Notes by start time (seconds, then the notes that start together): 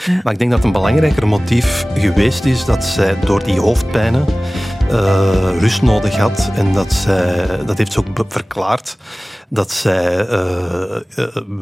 0.56 F1 C3 A3 C4 E4 F4 G4 A4 G5, kick, closed hi-hat, muted conga
0.72 muted clean electric guitar stroke
0.84 F2 C4 E4 A4 E5, open hi-hat, muted conga
0.98 C4 E4 A4
1.09 F1 A3 C4 E4 F4, kick, snare, closed hi-hat, high conga
1.25 C4 E4 A4
1.37 F2 C4 E4 A4, open hi-hat, low conga
1.52 muted clean electric guitar stroke, snare
1.62 F1 A3 C4 E4 F4 D5, muted clean electric guitar stroke, kick, closed hi-hat, muted conga
1.78 muted clean electric guitar stroke
1.90 F2, open hi-hat, low conga
2.05 muted clean electric guitar stroke
2.16 F2 A3 C4 E4 F4 C5, muted clean electric guitar stroke, kick, snare, closed hi-hat, high conga
2.32 muted clean electric guitar stroke
2.43 E1 C4 E4 A4, open hi-hat, high conga
2.58 muted clean electric guitar stroke
2.69 F1 A3 C4 E4 F4 A4 E5, kick, closed hi-hat, muted conga
2.84 muted clean electric guitar stroke
2.96 F2 C4 E4 A4, open hi-hat, muted conga
3.10 C4 E4 A4
3.22 F1 E3 G#3 C4 E4 B4, kick, snare, closed hi-hat, high conga
3.28 A3
3.37 C4 E4 A4
3.49 F2 C4 E4 A4 C5, open hi-hat
3.63 muted clean electric guitar stroke, snare
3.75 F1 A3 C4 E4 F4, muted clean electric guitar stroke, kick, closed hi-hat
3.89 C4 E4 A4
4.02 F2 C4 E4 A4, open hi-hat
4.16 muted clean electric guitar stroke
4.27 F2 F3 A3 C4 F4 F5, kick, snare, closed hi-hat, high conga
4.42 muted clean electric guitar stroke
4.54 F#1 C4 E4 A4, open hi-hat, high conga
4.68 muted clean electric guitar stroke
4.80 G1 D3 G3 B3 F4 G4 G5, kick, closed hi-hat, muted conga
4.96 muted clean electric guitar stroke
5.07 G2 B3 F4 G4 E5, open hi-hat, muted conga
5.22 B3 F4 G4
5.33 G1 D3 G3 B3 F4, muted clean electric guitar stroke, kick, snare, closed hi-hat, high conga
5.48 B3 F4 G4
5.59 G2 B3 F4 G4, open hi-hat, low conga
5.74 muted clean electric guitar stroke
5.86 G1 D3 G3 B3 F4 D5, muted clean electric guitar stroke, kick, closed hi-hat, muted conga
6.01 muted clean electric guitar stroke
6.12 G2 E5, open hi-hat, low conga
6.27 muted clean electric guitar stroke
6.39 G2 D3 G3 B3 F4 F5, muted clean electric guitar stroke, kick, snare, closed hi-hat, high conga
6.53 muted clean electric guitar stroke
6.65 F#1 B3 F4 G4 G5, open hi-hat, high conga
6.80 muted clean electric guitar stroke
6.91 G1 D3 G3 B3 F4 G4, kick, closed hi-hat, muted conga
7.06 muted clean electric guitar stroke
7.18 G2 B3 F4 G4, open hi-hat, muted conga
7.32 B3 F4 G4
7.43 G1 D3 G3 B3 E4, muted clean electric guitar stroke, kick, snare, closed hi-hat, high conga
7.51 F4
7.58 B3 F4 G4
7.70 G2 B3 F4 G4, open hi-hat
7.85 muted clean electric guitar stroke, snare
7.96 G1 D3 G3 B3 D4 F4 G4 D5, kick, closed hi-hat
8.11 muted clean electric guitar stroke
8.23 G2, muted clean electric guitar stroke, open hi-hat
8.37 B3 F4 G4
8.48 G2 D3 G3 B3 F4, kick, snare, high conga
8.63 muted clean electric guitar stroke, high tom
8.75 F#1 B3 F4 G4, mid tom, high conga
8.90 floor tom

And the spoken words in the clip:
Ja. Maar ik denk dat een belangrijker motief geweest is dat zij door die hoofdpijnen uh, rust nodig had. En dat, zij, dat heeft ze ook verklaard, dat zij uh, uh,